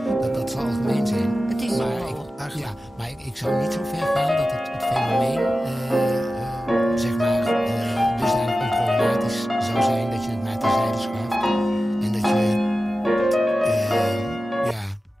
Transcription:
0.06 C1 C2 C4 E4 G4 G5
0.58 A#3
0.84 C#1 C#2 G#3 F4 A#4 F5
1.13 A#3
1.68 C2 G3 G4 C5 E5
3.44 F2 G#3 C4 F4 G#4 C5
4.02 C#5
4.16 F5
4.28 D#5
4.83 F5
4.96 G#5
5.08 E2 A#3 C4 G4 C5 E5 G5
5.36 A#4 C5 E5
5.90 F2 G#3 C4 F4 G#4 C5
6.67 A#2 F3 A#3 F4 A#4 C#5
7.20 D#5
7.45 A#2 F3 A#3 F4 A#4 C#5 F5
7.96 G5
8.21 A2 F3 D#4 F4 D#5 F5 A5
8.48 F5
8.61 F#5
8.72 F5
8.88 D#5
8.98 A#2 G#3 C#4 F4 G#4 A#4 C#5
9.50 F5
9.74 A#2 G3 C4 E4 C5 E5 G5
10.62 A#2 G3 C4 E4 E5 G5 C6
11.32 G#5
11.42 G#2 F3 C4 F4 A#5
12.23 G#2 F3 C4 F4 C5 F5 G#5
13.04 A#2 F3 C#4 F4 A#4 C#5
13.20 C5
13.33 D#5
13.47 C#5
13.61 D#5
13.89 A#2 F3 C#4 F4 A#4 C#5 F5
14.52 C#5

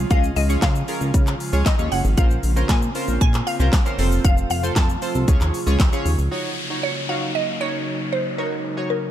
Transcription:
Already playing: C#3 F3 G#3 F4
0.10 C#2 C#4 F4 G#4 D#5 F5, kick, closed hi-hat, shaker
0.24 shaker
0.36 C#2 D#5, open hi-hat, shaker
0.49 C#4 F4 G#4 C#5, shaker
0.62 C#3 F5, kick, snare, clap, closed hi-hat, shaker
0.75 shaker
0.88 C#4 F4 G#4 A#4, open hi-hat, shaker
1.01 C#2, shaker
1.14 C#3, kick, closed hi-hat, shaker
1.27 clap, shaker
1.40 open hi-hat, shaker
1.53 C#2 C#4 F4 G#4 C#5, shaker
1.66 D#5, kick, snare, clap, closed hi-hat, shaker
1.79 D#2 C#4 F4 G#4 C#5, shaker
1.92 F#1 F#5, open hi-hat, shaker
2.05 G#1, shaker
2.17 A#1 A#3 C4 C#4 F4 A#4 C5 F5, kick, closed hi-hat, shaker
2.31 shaker
2.43 A#1, open hi-hat, shaker
2.56 C#4 F4 A#4 C5, shaker
2.69 A#2 G#5, kick, snare, clap, closed hi-hat, shaker
2.82 shaker
2.95 C#4 F4 A#4 C5, open hi-hat, shaker
3.08 A#1, shaker
3.21 A#2 G#5, kick, closed hi-hat, shaker
3.34 clap, shaker
3.47 F5, open hi-hat, shaker
3.60 C2 C#4 F4 A#4 C5, shaker
3.73 kick, snare, clap, closed hi-hat, shaker
3.85 C#4 F4 A#4 C5, shaker
3.98 F1 C3 F3 A3 C4 F4 A4 C5, open hi-hat, shaker
4.12 shaker
4.25 F1 F5, kick, closed hi-hat, shaker
4.38 shaker
4.50 F1 F5, open hi-hat, shaker
4.63 C4 F4 A4 C5, shaker
4.76 F2 A5, kick, snare, clap, closed hi-hat, shaker
4.89 shaker
5.02 C4 F4 A4 C5, open hi-hat, shaker
5.15 C2, shaker
5.28 C#2 C#3 G#3 C#4 F4 G#4 C#5, kick, closed hi-hat, shaker
5.41 D#2, clap, shaker
5.54 open hi-hat, shaker
5.66 C#2 C#4 F4 G#4 C#5, shaker
5.80 C#2, kick, snare, clap, closed hi-hat, shaker
5.92 C#4 F4 G#4 C#5, shaker
6.06 D#2, open hi-hat, shaker
6.18 C#2, shaker
6.31 C#3 F#3 A#3 D#4 F#4 C#5, downlifter
6.70 D#4 F#4 C#5
6.83 C#5
7.09 D#4 F#4 C#5 F5
7.35 D#5
7.60 D#4 F#4 C#5
8.13 C5
8.38 G#3 D#4 F#4 A#4 C#5
8.77 D#4 F#4 C#5
8.90 A#4

